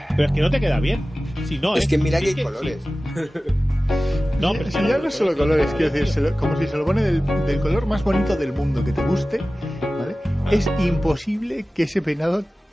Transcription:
0.10 upright bass F#1
0.51 clean electric guitar C#3, upright piano C#4 F#4 A#4 C#5
0.74 clean electric guitar D#3
0.95 upright bass A#1, clean electric guitar C#3
1.17 clean electric guitar C#3
1.36 clean electric guitar D#3, upright piano C#4 F#4 A#4 C#5
1.79 upright bass C#2
2.01 clean electric guitar D#3
2.20 upright bass C#2, clean electric guitar C#3, upright piano C#4 F4 G#4 C#5
2.63 upright bass B1, clean electric guitar F3
2.86 clean electric guitar D#3
3.05 clean electric guitar C#3, upright piano C#4 F4 G#4 C#5
3.49 upright bass F#1
3.89 clean electric guitar C#3, upright piano C#4 F#4 A#4 C#5
4.13 clean electric guitar D#3
4.33 upright bass A#1, clean electric guitar C#3
4.55 clean electric guitar C#3
4.74 clean electric guitar D#3, upright piano C#4 F#4 A#4 C#5
5.39 upright bass C#2, clean electric guitar D#3
5.59 upright bass A#1, clean electric guitar C#3, upright piano C#4 F4 G#4 C#5
6.02 upright bass G#1, clean electric guitar F3
6.43 upright bass C#2, clean electric guitar D#3, upright piano C#4 F4 G#4 C#5
6.87 upright bass F#1
7.28 clean electric guitar C#3, upright piano C#4 F#4 A#4 C#5
7.51 clean electric guitar D#3
7.71 upright bass A#1, clean electric guitar C#3
7.93 clean electric guitar C#3
8.12 clean electric guitar D#3, upright piano C#4 F#4 A#4 C#5
8.56 upright bass C#2
8.78 clean electric guitar D#3
8.97 upright bass C#2, clean electric guitar C#3, upright piano C#4 F4 G#4 C#5
9.40 upright bass B1, clean electric guitar F3
9.62 clean electric guitar D#3
9.82 clean electric guitar C#3, upright piano C#4 F4 G#4 C#5
10.25 upright bass F#1
10.66 clean electric guitar C#3 F#4 A#4 C#5, upright piano C#4 F#4 A#4 C#5
10.89 clean electric guitar D#3
11.09 upright bass A#1, clean electric guitar C#3

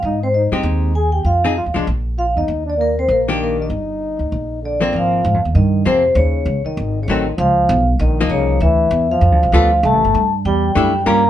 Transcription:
0.02 upright bass G#2, trombone D#4, vibraphone D#5
0.23 trombone C4, vibraphone C5
0.34 trombone D#4, vibraphone D#5
0.52 upright bass G2, hollow-body jazz guitar G#3 C4 D#4 G4
0.63 upright bass D#2
0.95 trombone G#4, vibraphone G#5
1.12 trombone G4, vibraphone G5
1.25 upright bass F2, trombone F4, vibraphone F5
1.45 hollow-body jazz guitar F3 C4 D#4 G#4, trombone D#4, vibraphone D#5
1.57 trombone F4, vibraphone F5
1.66 upright bass D#2
1.74 upright bass B1, hollow-body jazz guitar F3 G#3 D4
1.87 upright bass A#1
2.18 trombone F4, vibraphone F5
2.36 upright bass E2, trombone D#4, vibraphone D#5
2.48 upright bass D#2
2.66 trombone D4, vibraphone D5
2.78 trombone A#3, vibraphone A#4
2.99 trombone C4, vibraphone C5
3.08 upright bass A#1, trombone A#3, vibraphone A#4
3.28 hollow-body jazz guitar D#3 A#3 D4 G4
3.42 trombone A#3, vibraphone A#4
3.60 trombone D#4, vibraphone D#5
3.70 upright bass G1
4.19 upright bass D2
4.32 upright bass A#1
4.63 trombone D3, vibraphone D5
4.81 hollow-body jazz guitar F3 A#3 C4
4.93 upright bass G#1, trombone F3, vibraphone F5
5.25 upright bass G#2
5.34 upright bass F2
5.45 upright bass D#2
5.54 upright bass G2, trombone D#3, vibraphone D#5
5.85 upright bass F2, trombone C3, hollow-body jazz guitar F3 A#3 C4, vibraphone C5
6.15 upright bass D#2, trombone C#3, vibraphone C#5
6.46 upright bass C#2
6.65 trombone D#3, vibraphone D#5, muted upright bass stroke
6.77 upright bass G#1
7.02 trombone C#3, vibraphone C#5
7.08 upright bass A1, trombone D#3, hollow-body jazz guitar F#3 A3 C4, vibraphone D#5
7.37 upright bass C#2, trombone F3, vibraphone F5
7.69 upright bass B1
7.99 upright bass A#1, trombone D#3, vibraphone D#5
8.21 hollow-body jazz guitar F3 A#3 D#4
8.29 upright bass C2, trombone C#3, vibraphone C#5
8.60 upright bass D2, trombone E3, vibraphone E5
8.91 upright bass E2
9.11 trombone F3, vibraphone F5
9.21 upright bass F2
9.32 upright bass D2
9.43 upright bass B1
9.52 upright bass D2, trombone F3, hollow-body jazz guitar G3 B3 F4 A4, vibraphone F5
9.83 upright bass C2, trombone A3, vibraphone A5
9.93 upright bass A1
10.05 upright bass G1
10.14 upright bass G2
10.45 upright bass E2, trombone G3, vibraphone G5
10.75 upright bass F#2, trombone G3, hollow-body jazz guitar A3 D4 E4, vibraphone G5
11.06 upright bass G2, hollow-body jazz guitar G3 C#4 F4 A#4, trombone A#3, vibraphone A#5

